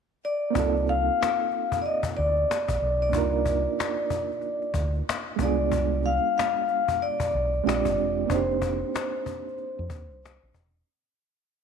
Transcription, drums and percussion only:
0.55 cajon bass medium
0.76 cajon slap soft
0.86 cajon slap soft
1.06 cajon slap soft
1.23 cajon slap medium
1.38 cajon slap soft
1.51 cajon slap soft
1.72 cajon bass medium
1.72 cajon slap soft
1.84 cajon slap soft
2.03 cajon bass medium
2.13 cajon slap soft
2.36 cajon slap soft
2.51 cajon slap medium
2.68 cajon bass medium
2.80 cajon slap soft
2.99 cajon slap soft
3.13 cajon bass medium
3.33 cajon slap soft
3.45 cajon bass medium
3.63 cajon slap soft
3.80 cajon slap medium
3.96 cajon slap soft
4.10 cajon bass medium
4.29 cajon slap soft
4.32 cajon slap soft
4.41 cajon slap soft
4.62 cajon slap soft
4.74 cajon bass medium
4.94 cajon slap soft
5.09 cajon slap medium
5.28 cajon slap soft
5.39 cajon bass medium
5.58 cajon slap soft
5.72 cajon bass medium
5.92 cajon slap soft
6.03 cajon slap soft
6.23 cajon slap soft
6.39 cajon slap medium
6.56 cajon slap soft
6.68 cajon slap soft
6.88 cajon bass medium
6.88 cajon slap soft
7.01 cajon slap soft
7.20 cajon bass medium
7.31 cajon slap soft
7.53 cajon slap soft
7.69 cajon slap medium
7.85 cajon bass medium
7.98 cajon slap soft
8.17 cajon slap soft
8.30 cajon bass medium
8.51 cajon slap soft
8.62 cajon bass medium
8.80 cajon slap soft
8.96 cajon slap loud
9.12 cajon slap soft
9.26 cajon bass medium
9.45 cajon slap soft
9.48 cajon slap soft
9.58 cajon slap soft
9.78 cajon slap soft
9.90 cajon bass medium
10.11 cajon slap soft
10.26 cajon slap medium
10.43 cajon slap soft
10.54 cajon bass medium
10.54 cajon slap soft
10.73 cajon slap soft

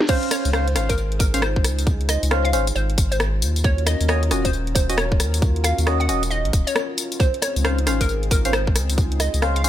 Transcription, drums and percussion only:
0.00 snare medium
0.09 kick loud
0.09 crash loud
0.09 tambourine soft
0.23 closed hi-hat soft
0.31 cross-stick medium
0.31 open hi-hat loud
0.31 tambourine medium
0.45 open hi-hat medium
0.45 tambourine soft
0.53 cross-stick loud
0.53 tambourine soft
0.68 closed hi-hat soft
0.76 cross-stick medium
0.76 open hi-hat loud
0.76 tambourine medium
0.90 kick medium
0.90 closed hi-hat medium
0.90 tambourine soft
0.98 tambourine soft
1.12 closed hi-hat soft
1.20 kick loud
1.20 open hi-hat loud
1.20 tambourine medium
1.34 closed hi-hat medium
1.34 tambourine soft
1.42 cross-stick loud
1.42 tambourine soft
1.56 kick loud
1.64 cross-stick medium
1.64 open hi-hat loud
1.64 tambourine medium
1.79 closed hi-hat medium
1.79 tambourine soft
1.87 kick loud
1.87 tambourine soft
2.01 closed hi-hat soft
2.09 cross-stick medium
2.09 open hi-hat loud
2.09 tambourine medium
2.23 open hi-hat medium
2.23 tambourine soft
2.31 cross-stick loud
2.31 tambourine soft
2.45 closed hi-hat soft
2.53 open hi-hat loud
2.53 tambourine medium
2.67 closed hi-hat medium
2.67 tambourine soft
2.76 tambourine soft
2.90 closed hi-hat soft
2.98 kick loud
2.98 open hi-hat loud
2.98 tambourine medium
3.12 closed hi-hat medium
3.12 tambourine soft
3.20 cross-stick loud
3.20 tambourine soft
3.42 open hi-hat loud
3.42 tambourine medium
3.56 open hi-hat medium
3.56 tambourine soft
3.64 kick loud
3.64 tambourine soft
3.78 closed hi-hat soft
3.87 cross-stick medium
3.87 open hi-hat loud
3.87 tambourine medium
4.01 open hi-hat medium
4.01 tambourine soft
4.09 cross-stick loud
4.09 tambourine soft
4.23 closed hi-hat soft
4.31 cross-stick medium
4.31 open hi-hat loud
4.31 tambourine medium
4.45 kick medium
4.45 closed hi-hat medium
4.45 tambourine soft
4.53 tambourine soft
4.67 closed hi-hat soft
4.75 kick loud
4.75 open hi-hat loud
4.75 tambourine medium
4.90 closed hi-hat medium
4.90 tambourine soft
4.98 cross-stick loud
4.98 tambourine soft
5.12 kick loud
5.20 cross-stick medium
5.20 open hi-hat loud
5.20 tambourine medium
5.34 closed hi-hat medium
5.34 tambourine soft
5.42 kick loud
5.42 tambourine soft
5.56 closed hi-hat soft
5.64 cross-stick medium
5.64 open hi-hat loud
5.64 tambourine medium
5.78 open hi-hat medium
5.78 tambourine soft
5.87 cross-stick loud
5.87 tambourine soft
6.01 closed hi-hat soft
6.09 open hi-hat loud
6.09 tambourine medium
6.23 closed hi-hat medium
6.23 tambourine soft
6.31 tambourine soft
6.45 closed hi-hat soft
6.53 kick loud
6.53 open hi-hat loud
6.53 tambourine medium
6.67 closed hi-hat medium
6.67 tambourine soft
6.76 cross-stick loud
6.76 tambourine soft
6.98 open hi-hat loud
6.98 tambourine medium
7.12 open hi-hat medium
7.12 tambourine soft
7.20 kick loud
7.20 tambourine soft
7.34 closed hi-hat soft
7.42 cross-stick medium
7.42 open hi-hat loud
7.42 tambourine medium
7.56 open hi-hat medium
7.56 tambourine soft
7.65 cross-stick loud
7.65 tambourine soft
7.78 closed hi-hat medium
7.87 cross-stick medium
7.87 open hi-hat loud
7.87 tambourine medium
8.01 kick medium
8.01 closed hi-hat medium
8.01 tambourine soft
8.09 tambourine soft
8.23 closed hi-hat soft
8.31 kick loud
8.31 open hi-hat loud
8.31 tambourine medium
8.45 closed hi-hat medium
8.45 tambourine soft
8.53 cross-stick loud
8.53 tambourine soft
8.67 kick loud
8.76 cross-stick medium
8.76 open hi-hat loud
8.76 tambourine medium
8.90 closed hi-hat medium
8.90 tambourine soft
8.98 kick loud
8.98 tambourine soft
9.12 closed hi-hat soft
9.20 cross-stick medium
9.20 open hi-hat loud
9.20 tambourine medium
9.34 open hi-hat medium
9.34 tambourine soft
9.42 cross-stick loud
9.42 tambourine soft
9.56 closed hi-hat medium
9.64 open hi-hat loud
9.64 tambourine medium

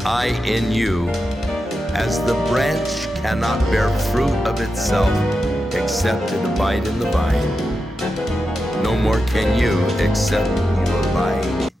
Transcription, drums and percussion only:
0.00 cross-stick medium
0.00 hi-hat pedal medium
0.00 ride medium
0.29 kick soft
0.29 ride medium
0.57 hi-hat pedal medium
0.57 ride medium
0.74 ride soft
0.86 kick soft
0.86 ride medium
1.14 cross-stick medium
1.14 hi-hat pedal medium
1.14 ride medium
1.31 ride soft
1.43 kick soft
1.43 ride medium
1.71 hi-hat pedal medium
1.71 ride medium
1.89 ride soft
2.00 kick soft
2.00 ride medium
2.28 cross-stick medium
2.28 hi-hat pedal medium
2.28 ride medium
2.46 snare soft
2.46 ride soft
2.56 kick soft
2.56 ride medium
2.74 snare soft
2.85 hi-hat pedal medium
2.85 ride medium
3.02 ride medium
3.14 high tom soft
3.31 high tom medium
3.42 snare medium
3.42 hi-hat pedal medium
3.60 kick medium
3.60 crash medium
3.71 kick soft
3.88 ride soft
3.99 hi-hat pedal medium
3.99 ride medium
4.17 ride soft
4.28 kick soft
4.28 ride medium
4.56 cross-stick medium
4.56 hi-hat pedal medium
4.56 ride medium
4.85 kick soft
4.85 ride medium
5.03 kick medium
5.03 crash medium
5.14 hi-hat pedal medium
5.32 ride soft
5.43 kick soft
5.43 ride medium
5.71 cross-stick medium
5.71 hi-hat pedal medium
5.71 ride medium
5.89 ride soft
6.00 kick soft
6.00 ride medium
6.28 hi-hat pedal medium
6.28 ride medium
6.45 ride soft
6.56 kick soft
6.56 ride medium
6.85 cross-stick medium
6.85 hi-hat pedal soft
6.85 ride medium
7.02 ride soft
7.12 kick soft
7.12 ride medium
7.30 kick medium
7.30 crash medium
7.41 hi-hat pedal soft
7.58 ride medium
7.70 kick soft
7.99 cross-stick medium
7.99 hi-hat pedal medium
7.99 ride medium
8.16 ride soft
8.27 kick soft
8.27 ride medium
8.56 hi-hat pedal medium
8.56 ride medium
8.73 ride soft
8.84 kick soft
8.84 ride medium
9.13 cross-stick medium
9.13 hi-hat pedal soft
9.13 ride medium
9.30 ride soft
9.42 kick soft
9.42 ride medium
9.59 kick medium
9.59 crash medium
9.70 hi-hat pedal medium
9.88 snare medium
9.99 kick soft
9.99 ride medium
10.27 cross-stick medium
10.27 hi-hat pedal medium
10.27 ride medium
10.45 ride soft
10.57 kick soft
10.57 ride medium
10.86 hi-hat pedal medium
10.86 ride medium
11.03 ride medium
11.14 kick soft
11.43 cross-stick medium
11.43 hi-hat pedal medium
11.43 ride medium
11.60 snare medium
11.60 ride soft

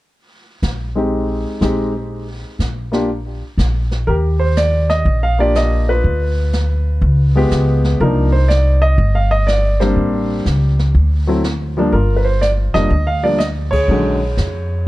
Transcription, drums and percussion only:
0.14 brush sweep soft
0.62 snare soft
0.62 hi-hat pedal soft
1.12 brush sweep soft
1.61 snare soft
1.61 hi-hat pedal soft
2.11 brush sweep soft
2.60 snare soft
2.60 hi-hat pedal soft
2.93 snare soft
3.10 brush sweep soft
3.59 snare soft
3.59 hi-hat pedal soft
3.91 snare soft
4.07 brush sweep soft
4.57 snare medium
4.57 hi-hat pedal medium
4.90 snare soft
5.06 brush sweep soft
5.55 snare medium
5.55 hi-hat pedal medium
6.04 brush sweep soft
6.53 snare soft
6.53 hi-hat pedal soft
7.02 brush sweep soft
7.51 snare medium
7.51 hi-hat pedal medium
7.84 snare soft
8.01 brush sweep soft
8.50 snare medium
8.50 hi-hat pedal soft
8.99 brush sweep soft
9.48 snare medium
9.48 hi-hat pedal medium
9.81 snare soft
9.97 brush sweep soft
10.46 snare soft
10.46 hi-hat pedal soft
10.79 snare soft
10.95 brush sweep soft
11.44 snare medium
11.44 hi-hat pedal medium
11.93 brush sweep soft
12.42 snare medium
12.42 hi-hat pedal soft
12.75 snare soft
12.92 brush sweep soft
13.40 snare medium
13.40 hi-hat pedal medium
13.72 kick medium
13.72 ride medium
13.89 brush sweep soft
14.38 snare soft
14.38 hi-hat pedal soft

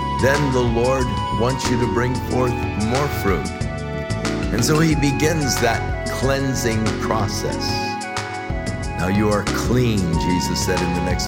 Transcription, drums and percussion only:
0.02 high bongo medium
0.19 mid tom medium
0.19 shaker medium
0.35 clap loud
0.35 shaker medium
0.52 shaker soft
0.67 kick loud
0.67 mid tom medium
0.84 high bongo medium
0.84 high conga medium
0.84 shaker medium
1.00 kick medium
1.00 shaker medium
1.17 mid tom medium
1.17 shaker soft
1.33 high conga medium
1.50 shaker medium
1.66 clap loud
1.66 mid tom medium
1.66 shaker medium
1.82 high conga medium
1.82 shaker soft
2.15 mid tom medium
2.15 shaker medium
2.31 shaker medium
2.47 shaker soft
2.63 mid tom medium
2.63 high bongo medium
2.80 shaker medium
2.96 clap loud
2.96 shaker soft
3.13 mid tom medium
3.13 shaker soft
3.28 kick loud
3.28 clap soft
3.45 high bongo medium
3.45 high conga medium
3.45 low conga medium
3.45 shaker medium
3.61 kick medium
3.61 mid tom medium
3.61 shaker medium
3.78 shaker soft
3.93 low conga medium
4.10 mid tom medium
4.10 shaker medium
4.26 clap loud
4.26 shaker medium
4.43 kick loud
4.43 cross-stick medium
4.43 low conga medium
4.43 shaker soft
4.58 cross-stick medium
4.58 mid tom medium
4.58 high conga medium
4.75 cross-stick medium
4.75 shaker medium
4.91 kick loud
4.91 shaker medium
5.08 shaker soft
5.24 mid tom medium
5.24 high bongo medium
5.41 shaker medium
5.57 clap loud
5.57 shaker medium
5.74 mid tom medium
5.74 shaker soft
5.89 kick loud
6.06 high bongo medium
6.06 high conga medium
6.06 shaker medium
6.22 kick medium
6.22 mid tom medium
6.22 shaker medium
6.39 shaker soft
6.55 high conga medium
6.71 mid tom medium
6.71 shaker medium
6.87 clap loud
6.87 shaker medium
7.03 high conga medium
7.03 shaker soft
7.20 mid tom medium
7.36 shaker medium
7.52 shaker medium
7.69 mid tom medium
7.69 shaker soft
7.85 high bongo medium
8.01 shaker medium
8.17 clap loud
8.17 mid tom medium
8.17 shaker medium
8.34 shaker soft
8.50 kick loud
8.67 mid tom medium
8.67 high bongo medium
8.67 high conga medium
8.67 low conga medium
8.67 shaker medium
8.83 kick medium
8.83 shaker medium
8.99 shaker soft
9.15 mid tom medium
9.15 low conga medium
9.31 shaker medium
9.48 clap loud
9.48 shaker medium
9.64 kick loud
9.64 mid tom medium
9.64 low conga medium
9.64 shaker soft
9.80 high conga medium
9.97 shaker medium
10.13 kick loud
10.13 mid tom medium
10.13 shaker medium
10.30 shaker soft
10.45 high bongo medium
10.62 mid tom medium
10.62 shaker medium
10.78 clap loud
10.78 shaker medium
10.95 shaker soft
11.11 kick loud
11.11 mid tom medium

